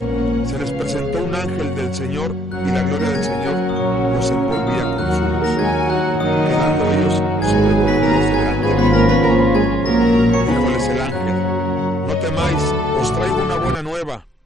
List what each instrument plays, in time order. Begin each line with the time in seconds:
Already playing: double bass section A#1, harp A#2, cello section A#3, viola section C#4, clarinet A#4, violin section C#5 F#5
0.28 harp C#4 C#5
0.44 cello section C#4, clarinet C#5
0.59 double bass section C#2, harp C#3, cello section B3, viola section C#4, clarinet B4, violin section C#5 F5
0.91 cello section G#3, viola section B3, harp C#4 C#5, clarinet G#4
1.23 harp F#2, double bass section F#2, cello section F#3, viola section A#3, clarinet F#4, violin section C#5 F#5
1.56 harp F#3
1.88 harp C#3
2.21 harp F#3
2.51 double bass section F#1, harp F#2, cello section F#3, bassoon F#3, french horn section A#3 F#4, clarinet C#4, viola section F#4, cor anglais A#4, violin section C#5 F#5, flute F#5, glockenspiel F#6
2.68 violin section A#4
2.84 harp F#3, violin section C#5
2.98 cello section A#3, viola section A#4, violin section A#4 A#5, glockenspiel A#6
3.14 double bass section F#1, harp C#3, cello section G#3, viola section G#4, violin section C#5 G#5, glockenspiel G#6
3.30 violin section A#4
3.45 cello section F#3, harp F#3, viola section F#4, violin section C#5 F#5, glockenspiel F#6
3.61 violin section A#4
3.69 glockenspiel D#6
3.76 double bass section A#1, harp A#2, cello section C#3, viola section C#4, violin section A#4 C#5, glockenspiel C#6
3.92 violin section F#4
4.07 harp F#3, violin section A#4
4.22 violin section F#4
4.37 double bass section A#1, harp A#3, violin section A#4
4.51 cello section F3, viola section F4, violin section F#4 F5, glockenspiel F6
4.67 cello section D#3, harp F#3, viola section D#4, violin section A#4 D#5, glockenspiel D#6
4.81 cello section F3, viola section F4, violin section F#4 F5, glockenspiel F6
4.96 double bass section D#2, harp D#3, cello section F#3, bassoon F#3, french horn section A#3 F#4, violin section D#4 F#5, clarinet D#4, viola section F#4, cor anglais A#4, flute F#5, glockenspiel F#6
5.13 violin section F#4
5.28 violin section D#4, harp D#4
5.42 cello section A#3, violin section F#4 A#5, viola section A#4, glockenspiel A#6
5.57 double bass section D#2, harp F#3, cello section G#3, violin section D#4 G#5, viola section G#4, glockenspiel G#6
5.73 violin section F#4
5.88 cello section F#3, violin section D#4 F#5, harp D#4, viola section F#4, glockenspiel F#6
6.04 violin section F#4
6.18 double bass section F#1, harp F#2, cello section D#3, viola section D#4, violin section D#4 D#5, glockenspiel D#6
6.36 violin section F#4
6.50 harp F#3, violin section D#4
6.65 violin section F#4
6.80 double bass section F#1, harp D#3, violin section D#4
6.95 violin section F#4
7.10 harp F#3, violin section D#4
7.25 violin section F#4
7.40 double bass section G#1, harp G#2, bassoon F#3, cello section G#3, french horn section B3 F#4, clarinet D#4, violin section G#4 G#5, viola section G#4, cor anglais B4, flute G#5, glockenspiel G#6
7.56 violin section F#4
7.71 harp F#3, violin section G#4
7.86 cello section B3, violin section F#4 B5, viola section B4, glockenspiel B6
8.00 double bass section G#1, harp D#3, cello section A#3, violin section G#4 A#5, viola section A#4, glockenspiel A#6
8.17 violin section F#4
8.32 harp F#3, cello section G#3, viola section G#4, violin section G#4 G#5, glockenspiel G#6
8.48 violin section F#4
8.62 double bass section G#1, harp G#2, bassoon F3, cello section G#3, clarinet C#4, french horn section F4, viola section G#4, violin section G#4 G#5, cor anglais C#5, flute B5, glockenspiel G#6
8.77 cello section B3, violin section F4 B5, viola section B4, glockenspiel B6
8.93 harp F3, cello section A#3, violin section G#4 A#5, viola section A#4, glockenspiel A#6
9.08 cello section B3, violin section F4 B5, viola section B4, glockenspiel B6
9.22 double bass section G#1, harp G#3, cello section A#3, violin section G#4 A#5, viola section A#4, glockenspiel A#6
9.39 violin section F4
9.53 harp F3, cello section G#3, viola section G#4, violin section G#4 G#5, glockenspiel G#6
9.70 violin section F4
9.85 double bass section A#1, harp A#2, bassoon F#3, french horn section A#3 F#4, cello section A#3, viola section A#4, violin section A#4 A#5, flute A#5, glockenspiel A#6
10.01 violin section F#4
10.17 harp C#4 A#4, violin section A#4
10.32 cello section C#4, violin section F#4 C#6, viola section C#5, glockenspiel C#7
10.47 double bass section C#2, harp C#3, bassoon F3, french horn section G#3 F4, cello section B3, violin section G#4 B5, viola section B4, flute G#5, glockenspiel B6
10.65 violin section F4
10.79 cello section G#3, harp C#4 G#4, viola section G#4, violin section G#4 G#5, glockenspiel G#6
10.97 violin section F4
11.11 double bass section F#2, harp F#2, cello section F#3, bassoon F#3, french horn section A#3 F#4, clarinet C#4, viola section F#4, cor anglais C#5, violin section C#5 F#5, flute A#5, glockenspiel F#6
11.29 violin section A#4
11.44 harp F#3, violin section C#5
11.61 violin section A#4
11.76 double bass section F#2, harp C#3, violin section F#5
12.07 harp F#3, violin section C#5 D#5
12.38 double bass section D2, harp D3, cello section D3, french horn section A3 F#4, bassoon A3, clarinet D4, violin section B4, cor anglais F#5, flute D6
12.54 violin section A4
12.60 harp D4
12.70 viola section F#3 D4
12.81 harp F#4
13.01 double bass section A1, cello section A2, violin section F#4, harp D5
13.17 violin section A4
13.22 harp A4
13.33 viola section F#3 D4
13.43 harp F#3
13.63 double bass section B1, harp B2, cello section B2, french horn section B3 G4, bassoon B3, violin section G4, cor anglais G5